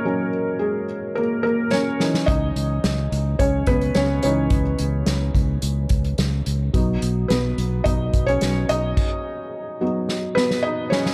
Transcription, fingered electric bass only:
X:1
M:4/4
L:1/8
Q:1/4=108
K:C#dor
V:1 name="Fingered electric bass" clef=bass
z8 | C,, C,, C,, C,, C,, C,, C,, C,, | C,, C,, C,, C,, C,, C,, C,, C,, | B,,, B,,, B,,, B,,, B,,, B,,, B,,, B,,, |
z8 |]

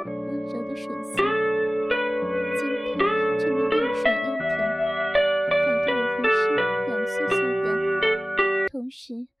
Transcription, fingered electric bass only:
X:1
M:12/8
L:1/8
Q:3/8=55
K:Bm
V:1 name="Fingered electric bass" clef=bass
B,,,3 B,,,3 F,, z F,, B,,,3 | E,,3 E,,3 B,,, z B,,, E,,3 |]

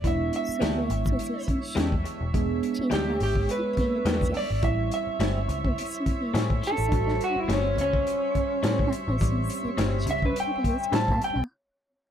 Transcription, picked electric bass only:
X:1
M:4/4
L:1/16
Q:"Swing 16ths" 1/4=105
K:A
V:1 name="Picked electric bass" clef=bass
E,,,2 z2 D,,2 G,,,2 z4 E,,2 z E,,, | E,,,2 z2 D,,2 G,,,2 z4 E,,2 z G,,, | A,,,2 z2 =G,,,2 C,,2 z4 A,,2 z A,,, | A,,,2 z2 =G,,,2 C,,2 z4 A,,2 z A,,, |
A,,,2 z2 =G,,,2 C,,2 z4 A,,2 z B,,, |]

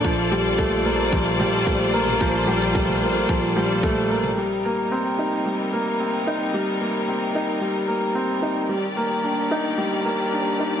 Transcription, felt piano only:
X:1
M:4/4
L:1/8
Q:1/4=111
K:Cdor
V:1 name="Felt piano"
F, G, A, B, F, G, A, B, | F, G, A, B, F, G, A, B, | G, B, C E G, B, C E | G, B, C E G, B, C E |
G, B, D E G, B, D E |]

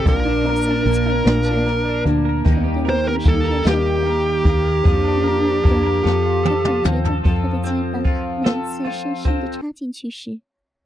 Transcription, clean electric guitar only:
X:1
M:6/8
L:1/16
Q:3/8=50
K:Bb
V:1 name="Clean electric guitar"
B,, D B D B, B B,, D B D B, B | E, G B G B, B E, G B G B, B | F, D B D B, B F, F A F C A | [F,A]2 C2 F2 A2 F2 C2 |]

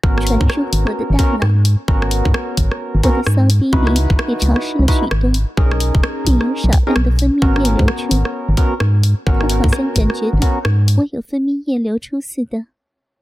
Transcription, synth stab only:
X:1
M:4/4
L:1/16
Q:"Swing 16ths" 1/4=130
K:G#m
V:1 name="Synth stab"
[B,CFA]8- [B,CFA]2 [B,CFA] z4 z | [B,CFA]8- [B,CFA]2 [B,CFA] z4 z | [DEFB]8- [DEFB]2 [DEFB] z4 z | [CDGA]8- [CDGA]2 z [CDGA] z4 |
[B,CFA]8- [B,CFA]2 [B,CFA] z4 z | [B,CFA]8- [B,CFA]2 [B,CFA] z4 z |]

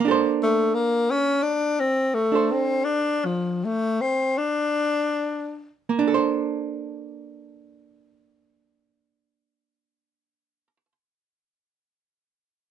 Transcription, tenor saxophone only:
X:1
M:4/4
L:1/16
Q:"Swing" 1/4=36
K:Bb
V:1 name="Tenor saxophone"
z A, B, _D =D C A, C D F, A, C D3 z | z16 |]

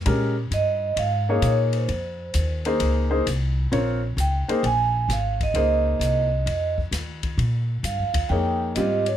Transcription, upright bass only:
X:1
M:4/4
L:1/8
Q:"Swing" 1/4=131
K:Bbdor
V:1 name="Upright bass" clef=bass
B,,2 G,,2 A,,2 B,,2 | F,,2 E,,2 D,,2 C,,2 | B,,,2 D,, z B,,,2 A,,,2 | D,,2 C,,2 F,,2 E,,2 |
B,,2 (3G,, F,, E,, F,,2 A,,2 |]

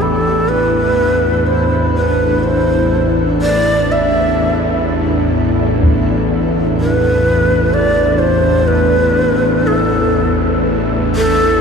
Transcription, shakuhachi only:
X:1
M:4/4
L:1/8
Q:1/4=62
K:Am
V:1 name="Shakuhachi"
A B2 c B c z d | e2 z4 B2 | d c B2 A2 z A |]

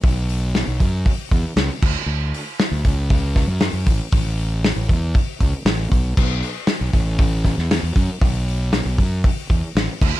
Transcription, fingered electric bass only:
X:1
M:4/4
L:1/16
Q:1/4=118
K:Bm
V:1 name="Fingered electric bass" clef=bass
B,,,4- B,,, B,,, F,,2 z2 E,, z C,, z D,, z | D,,2 z3 D,, C,,4- C,, F,,2 F,, A,,, z | A,,,4- A,,, A,,, E,,2 z2 C,, z A,,,2 B,,,2 | B,,,2 z3 B,,, A,,,4- A,,, E,,2 E,, F,, z |
B,,,4- B,,, B,,, F,,2 z2 E,, z A,,, z D,, z |]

